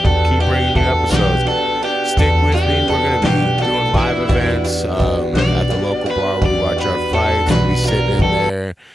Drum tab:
RD |xxxxxxxxxxxx|xxxxxxxxxxxx|
SD |---o-----o-o|---o-----o--|
BD |o-o---o----o|o-o---o----o|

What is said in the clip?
keep bringing you episodes stick with me. We're going to be doing live events um, at the local bar where we watch our fights. We'll be sitting in there,